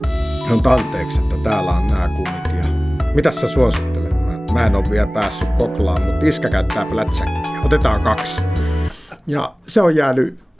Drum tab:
CC |x-----------------------------------------------|------------------------------------------------|------------------------------------------------|
HH |x-----x-x-x-x-----------x-----x-----x-----x-----|x-----x-x-x-x-----------x-----x-----x-----x-----|x-----x-x-x-x-----------x-----x-----x-----x-----|
CP |------------x-----------------------x-----------|------------x-----------------------x-----------|------------x-----------------------x-----------|
SD |---------------------------------------r--------|---------------------------------------r--------|---------------------------------------r--------|
BD |o--------o--------o--------o--o-----------------|o--------o--------o--------o--o--------o--------|o--------o--------o--------o--o-----------------|